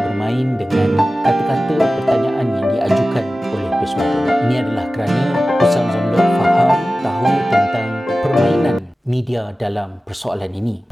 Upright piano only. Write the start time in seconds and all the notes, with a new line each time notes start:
Already playing: F5
0.99 A5
1.25 G5
1.80 E5
2.08 E5
2.62 D5
2.91 E5
3.72 G5
4.28 F5
5.35 D5
5.49 C5
5.60 D5
6.17 F5
6.44 F5
6.57 F5
6.69 A5
7.25 G5
7.52 F5
8.07 C5
8.34 D5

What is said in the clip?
bermain dengan kata-kata pertanyaan yang diajukan oleh Piers Morgan. Ini adalah kerana Husam Zamlud faham, tahu tentang permainan media dalam persoalan ini.